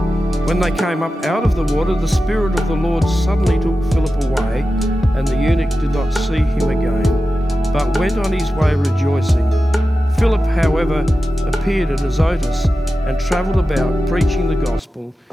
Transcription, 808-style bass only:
0, 0, Header, 1, 2, 480
1, 0, Start_track
1, 0, Tempo, 895522
1, 1858, Time_signature, 4, 2, 24, 8
1, 7930, End_track
2, 0, Start_track
2, 0, Title_t, "808-style bass"
2, 0, Program_c, 0, 38
2, 0, Note_on_c, 0, 28, 101
2, 399, Note_off_c, 0, 28, 0
2, 777, Note_on_c, 0, 28, 103
2, 1123, Note_off_c, 0, 28, 0
2, 1139, Note_on_c, 0, 28, 107
2, 1599, Note_off_c, 0, 28, 0
2, 1617, Note_on_c, 0, 35, 99
2, 1848, Note_off_c, 0, 35, 0
2, 1858, Note_on_c, 0, 30, 105
2, 2088, Note_off_c, 0, 30, 0
2, 2100, Note_on_c, 0, 30, 100
2, 2677, Note_off_c, 0, 30, 0
2, 2698, Note_on_c, 0, 30, 100
2, 2928, Note_off_c, 0, 30, 0
2, 2939, Note_on_c, 0, 30, 96
2, 3399, Note_off_c, 0, 30, 0
2, 3418, Note_on_c, 0, 30, 95
2, 3763, Note_off_c, 0, 30, 0
2, 3778, Note_on_c, 0, 30, 113
2, 4596, Note_off_c, 0, 30, 0
2, 4618, Note_on_c, 0, 42, 97
2, 4964, Note_off_c, 0, 42, 0
2, 4980, Note_on_c, 0, 37, 108
2, 5439, Note_off_c, 0, 37, 0
2, 5457, Note_on_c, 0, 33, 100
2, 5688, Note_off_c, 0, 33, 0
2, 5699, Note_on_c, 0, 28, 105
2, 5929, Note_off_c, 0, 28, 0
2, 5940, Note_on_c, 0, 28, 102
2, 6418, Note_on_c, 0, 31, 96
2, 6426, Note_off_c, 0, 28, 0
2, 6532, Note_off_c, 0, 31, 0
2, 6538, Note_on_c, 0, 28, 99
2, 6768, Note_off_c, 0, 28, 0
2, 6779, Note_on_c, 0, 28, 95
2, 7139, Note_on_c, 0, 26, 97
2, 7147, Note_off_c, 0, 28, 0
2, 7252, Note_off_c, 0, 26, 0
2, 7258, Note_on_c, 0, 28, 94
2, 7603, Note_off_c, 0, 28, 0
2, 7618, Note_on_c, 0, 28, 108
2, 7930, Note_off_c, 0, 28, 0
2, 7930, End_track
0, 0, End_of_file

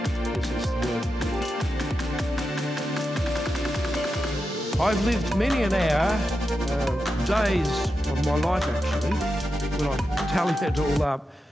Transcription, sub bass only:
0, 0, Header, 1, 2, 480
1, 0, Start_track
1, 0, Key_signature, -2, "major"
1, 0, Tempo, 389610
1, 65, Time_signature, 4, 2, 24, 8
1, 13625, End_track
2, 0, Start_track
2, 0, Title_t, "Sub bass"
2, 0, Program_c, 0, 38
2, 65, Note_on_c, 0, 34, 96
2, 1242, Note_off_c, 0, 34, 0
2, 1264, Note_on_c, 0, 34, 96
2, 1722, Note_off_c, 0, 34, 0
2, 1743, Note_on_c, 0, 34, 93
2, 1961, Note_off_c, 0, 34, 0
2, 1984, Note_on_c, 0, 38, 102
2, 2922, Note_off_c, 0, 38, 0
2, 2944, Note_on_c, 0, 38, 100
2, 3882, Note_off_c, 0, 38, 0
2, 3903, Note_on_c, 0, 31, 100
2, 4361, Note_off_c, 0, 31, 0
2, 5826, Note_on_c, 0, 34, 99
2, 7483, Note_off_c, 0, 34, 0
2, 7505, Note_on_c, 0, 34, 96
2, 7722, Note_off_c, 0, 34, 0
2, 7745, Note_on_c, 0, 34, 97
2, 8922, Note_off_c, 0, 34, 0
2, 8942, Note_on_c, 0, 34, 101
2, 9401, Note_off_c, 0, 34, 0
2, 9423, Note_on_c, 0, 34, 94
2, 9641, Note_off_c, 0, 34, 0
2, 9664, Note_on_c, 0, 38, 99
2, 11322, Note_off_c, 0, 38, 0
2, 11344, Note_on_c, 0, 31, 99
2, 11562, Note_off_c, 0, 31, 0
2, 11583, Note_on_c, 0, 31, 96
2, 12733, Note_off_c, 0, 31, 0
2, 13264, Note_on_c, 0, 31, 98
2, 13504, Note_on_c, 0, 34, 101
2, 13522, Note_off_c, 0, 31, 0
2, 13625, Note_off_c, 0, 34, 0
2, 13625, End_track
0, 0, End_of_file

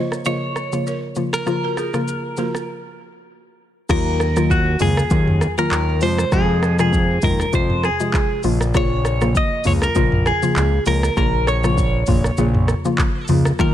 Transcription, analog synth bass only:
0, 0, Header, 1, 2, 480
1, 0, Start_track
1, 0, Key_signature, -5, "minor"
1, 0, Tempo, 606061
1, 1166, Time_signature, 4, 2, 24, 8
1, 10879, End_track
2, 0, Start_track
2, 0, Title_t, "Analog synth bass"
2, 0, Program_c, 0, 38
2, 3085, Note_on_c, 0, 39, 107
2, 3774, Note_off_c, 0, 39, 0
2, 3805, Note_on_c, 0, 37, 102
2, 3990, Note_off_c, 0, 37, 0
2, 4047, Note_on_c, 0, 39, 106
2, 4332, Note_off_c, 0, 39, 0
2, 4525, Note_on_c, 0, 39, 92
2, 4765, Note_on_c, 0, 41, 102
2, 4777, Note_off_c, 0, 39, 0
2, 4949, Note_off_c, 0, 41, 0
2, 5005, Note_on_c, 0, 41, 116
2, 5694, Note_off_c, 0, 41, 0
2, 5726, Note_on_c, 0, 39, 96
2, 5910, Note_off_c, 0, 39, 0
2, 5967, Note_on_c, 0, 41, 113
2, 6252, Note_off_c, 0, 41, 0
2, 6687, Note_on_c, 0, 34, 106
2, 7423, Note_off_c, 0, 34, 0
2, 7647, Note_on_c, 0, 37, 95
2, 7831, Note_off_c, 0, 37, 0
2, 7886, Note_on_c, 0, 34, 113
2, 8172, Note_off_c, 0, 34, 0
2, 8366, Note_on_c, 0, 37, 98
2, 8550, Note_off_c, 0, 37, 0
2, 8607, Note_on_c, 0, 37, 96
2, 8791, Note_off_c, 0, 37, 0
2, 8846, Note_on_c, 0, 34, 116
2, 9534, Note_off_c, 0, 34, 0
2, 9566, Note_on_c, 0, 34, 98
2, 9750, Note_off_c, 0, 34, 0
2, 9806, Note_on_c, 0, 34, 116
2, 10091, Note_off_c, 0, 34, 0
2, 10524, Note_on_c, 0, 37, 94
2, 10709, Note_off_c, 0, 37, 0
2, 10765, Note_on_c, 0, 39, 107
2, 10879, Note_off_c, 0, 39, 0
2, 10879, End_track
0, 0, End_of_file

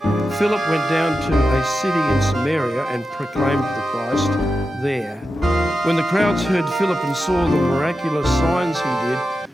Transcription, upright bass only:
0, 0, Header, 1, 2, 480
1, 0, Start_track
1, 0, Key_signature, -3, "minor"
1, 0, Tempo, 511945
1, 1230, Time_signature, 4, 2, 24, 8
1, 8864, End_track
2, 0, Start_track
2, 0, Title_t, "Upright bass"
2, 0, Program_c, 0, 32
2, 39, Note_on_c, 0, 32, 103
2, 239, Note_off_c, 0, 32, 0
2, 1057, Note_on_c, 0, 33, 56
2, 1111, Note_off_c, 0, 33, 0
2, 1116, Note_on_c, 0, 34, 73
2, 1173, Note_off_c, 0, 34, 0
2, 1179, Note_on_c, 0, 35, 85
2, 1226, Note_off_c, 0, 35, 0
2, 1232, Note_on_c, 0, 36, 97
2, 1432, Note_off_c, 0, 36, 0
2, 1951, Note_on_c, 0, 31, 107
2, 2150, Note_off_c, 0, 31, 0
2, 3147, Note_on_c, 0, 31, 94
2, 3349, Note_off_c, 0, 31, 0
2, 3875, Note_on_c, 0, 31, 97
2, 4076, Note_off_c, 0, 31, 0
2, 4121, Note_on_c, 0, 31, 101
2, 4320, Note_off_c, 0, 31, 0
2, 4904, Note_on_c, 0, 36, 55
2, 4960, Note_off_c, 0, 36, 0
2, 4965, Note_on_c, 0, 37, 61
2, 5021, Note_off_c, 0, 37, 0
2, 5026, Note_on_c, 0, 38, 72
2, 5079, Note_off_c, 0, 38, 0
2, 5085, Note_on_c, 0, 39, 91
2, 5287, Note_off_c, 0, 39, 0
2, 5810, Note_on_c, 0, 34, 95
2, 6011, Note_off_c, 0, 34, 0
2, 6828, Note_on_c, 0, 38, 56
2, 6888, Note_off_c, 0, 38, 0
2, 6893, Note_on_c, 0, 39, 66
2, 6943, Note_off_c, 0, 39, 0
2, 6949, Note_on_c, 0, 40, 75
2, 6995, Note_off_c, 0, 40, 0
2, 7000, Note_on_c, 0, 41, 95
2, 7205, Note_off_c, 0, 41, 0
2, 7719, Note_on_c, 0, 36, 102
2, 7924, Note_off_c, 0, 36, 0
2, 8864, End_track
0, 0, End_of_file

